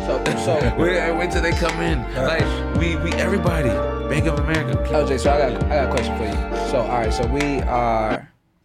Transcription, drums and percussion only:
0.26 finger snap loud
0.61 kick medium
1.32 kick medium
1.52 kick medium
1.69 finger snap loud
1.87 kick medium
2.40 kick loud
2.75 kick medium
3.12 finger snap loud
3.47 kick medium
4.18 kick medium
4.37 kick medium
4.55 finger snap loud
4.73 kick medium
5.25 kick loud
5.61 kick medium
5.97 finger snap loud
6.32 kick medium
7.04 kick medium
7.23 kick medium
7.40 finger snap loud
7.59 kick medium

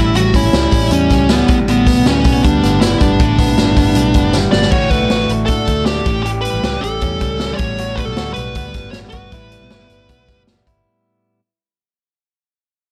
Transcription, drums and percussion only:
0.15 hi-hat pedal medium
0.15 open hi-hat medium
0.34 kick medium
0.34 hi-hat pedal medium
0.34 open hi-hat medium
0.34 tambourine medium
0.53 snare loud
0.53 hi-hat pedal medium
0.53 open hi-hat medium
0.53 tambourine medium
0.71 kick medium
0.71 hi-hat pedal medium
0.71 open hi-hat medium
0.71 tambourine medium
0.91 hi-hat pedal medium
0.91 open hi-hat loud
0.91 tambourine medium
1.10 kick medium
1.10 snare soft
1.10 hi-hat pedal medium
1.10 open hi-hat medium
1.10 tambourine soft
1.29 snare loud
1.29 hi-hat pedal medium
1.29 open hi-hat loud
1.29 tambourine loud
1.48 kick loud
1.48 hi-hat pedal medium
1.48 open hi-hat medium
1.48 tambourine medium
1.68 hi-hat pedal medium
1.68 open hi-hat medium
1.68 tambourine soft
1.87 kick medium
1.87 hi-hat pedal medium
1.87 open hi-hat medium
1.87 tambourine medium
2.06 snare loud
2.06 hi-hat pedal medium
2.06 open hi-hat medium
2.06 tambourine medium
2.24 kick loud
2.24 hi-hat pedal medium
2.24 open hi-hat medium
2.24 tambourine medium
2.44 kick medium
2.44 hi-hat pedal medium
2.44 open hi-hat loud
2.44 tambourine medium
2.63 snare soft
2.63 hi-hat pedal medium
2.63 open hi-hat medium
2.63 tambourine soft
2.81 snare loud
2.81 hi-hat pedal medium
2.81 open hi-hat loud
2.81 tambourine loud
3.00 kick medium
3.00 hi-hat pedal medium
3.00 open hi-hat medium
3.00 tambourine medium
3.20 kick loud
3.20 hi-hat pedal medium
3.20 open hi-hat medium
3.20 tambourine soft
3.39 kick medium
3.39 hi-hat pedal medium
3.39 open hi-hat medium
3.39 tambourine medium
3.58 snare loud
3.58 hi-hat pedal medium
3.58 open hi-hat medium
3.58 tambourine medium
3.76 kick medium
3.76 hi-hat pedal medium
3.76 open hi-hat medium
3.76 tambourine medium
3.95 hi-hat pedal medium
3.95 open hi-hat loud
3.95 tambourine medium
4.14 kick medium
4.14 hi-hat pedal medium
4.14 open hi-hat medium
4.14 tambourine soft
4.33 snare medium
4.33 tambourine loud
4.53 snare loud
4.53 tambourine medium
4.62 snare loud
4.72 kick loud
4.72 crash medium
4.91 kick medium
4.91 closed hi-hat medium
5.10 snare medium
5.10 closed hi-hat medium
5.29 closed hi-hat medium
5.48 kick medium
5.48 closed hi-hat medium
5.67 kick medium
5.67 closed hi-hat medium
5.86 snare loud
5.86 closed hi-hat medium
6.06 kick medium
6.06 closed hi-hat medium
6.26 closed hi-hat medium
6.45 closed hi-hat medium
6.63 snare loud
6.63 closed hi-hat medium
6.84 closed hi-hat medium
7.01 kick medium
7.01 closed hi-hat medium
7.21 kick medium
7.21 closed hi-hat medium
7.40 snare medium
7.40 closed hi-hat medium
7.58 kick loud
7.58 closed hi-hat medium
7.78 closed hi-hat medium
7.98 kick medium
7.98 closed hi-hat medium
8.17 snare loud
8.17 closed hi-hat medium
8.36 closed hi-hat medium
8.55 kick medium
8.55 closed hi-hat medium
8.74 kick medium
8.74 snare soft
8.74 closed hi-hat medium
8.93 snare loud
8.93 closed hi-hat medium
9.12 kick medium
9.12 closed hi-hat medium
9.32 kick medium
9.32 closed hi-hat medium
9.52 closed hi-hat medium
9.70 snare medium
9.70 closed hi-hat medium
9.90 closed hi-hat medium
10.09 kick medium
10.09 closed hi-hat medium
10.28 kick medium
10.28 snare soft
10.28 closed hi-hat soft
10.47 snare medium
10.47 closed hi-hat medium
10.67 kick medium
10.67 closed hi-hat medium

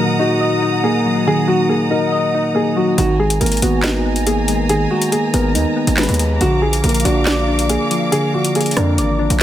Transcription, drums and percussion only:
2.98 closed hi-hat medium
3.30 closed hi-hat medium
3.41 closed hi-hat medium
3.46 closed hi-hat medium
3.52 closed hi-hat medium
3.57 closed hi-hat medium
3.62 closed hi-hat medium
3.83 snare loud
3.83 clap medium
4.16 closed hi-hat medium
4.27 closed hi-hat medium
4.48 closed hi-hat medium
4.69 closed hi-hat medium
5.02 closed hi-hat medium
5.12 closed hi-hat medium
5.34 closed hi-hat medium
5.55 closed hi-hat medium
5.87 closed hi-hat medium
5.97 snare loud
5.97 clap loud
5.97 closed hi-hat medium
6.03 closed hi-hat medium
6.09 closed hi-hat medium
6.14 closed hi-hat medium
6.19 closed hi-hat medium
6.41 closed hi-hat medium
6.73 closed hi-hat medium
6.84 closed hi-hat medium
6.89 closed hi-hat medium
6.94 closed hi-hat medium
7.00 closed hi-hat medium
7.05 closed hi-hat medium
7.26 snare loud
7.26 clap medium
7.59 closed hi-hat medium
7.70 closed hi-hat medium
7.91 closed hi-hat medium
8.12 closed hi-hat medium
8.45 closed hi-hat medium
8.55 closed hi-hat medium
8.61 closed hi-hat medium
8.66 closed hi-hat medium
8.71 closed hi-hat medium
8.77 cross-stick loud
8.77 closed hi-hat medium
8.98 closed hi-hat medium
9.30 closed hi-hat medium

